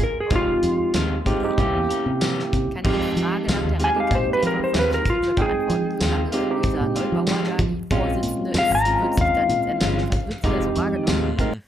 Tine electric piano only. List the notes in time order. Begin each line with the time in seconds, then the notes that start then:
0.32 G#3 C4 D#4 G4
1.26 G#3 C4 D#4 G4
1.44 G#3 C4 D#4 G4
1.58 A#3 C#4 E4 G4
2.85 G#3 C4 D#4 G4
3.79 G#3 C4 D#4 G4
3.95 G#3 C4 D#4 G4
5.37 G#3 C4 D#4 G5
6.33 G#3 C4 D#4 G4
6.50 G#3 C4 D#4 G4
7.91 G#3 C4 C#4 F4
8.86 G#3 C4 C#4 F4
9.02 G#3 C4 C#4 F4
10.44 G#3 C4 D#4 G4
11.40 G#3 C4 D#4 A#4